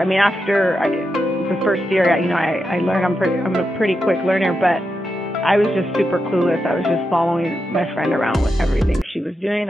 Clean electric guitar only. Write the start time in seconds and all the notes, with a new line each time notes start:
Already playing: E3 G3 E4 B4
0.25 A4
0.41 B4
0.55 E4
0.85 D4
1.15 C3 B4
1.45 C4
1.75 A4
1.91 B4
2.05 D4
2.22 E4
2.35 G3
2.65 B4
2.95 E4
3.25 C4
3.55 A2 A4
3.85 C4
4.15 G4
4.31 A4
4.45 E4
4.75 G3
5.05 A4
5.35 E4
5.65 C4
5.94 D3 A4
6.25 C4
6.54 A4
6.85 G4
7.15 G3
7.45 A4
7.75 G4
8.05 C4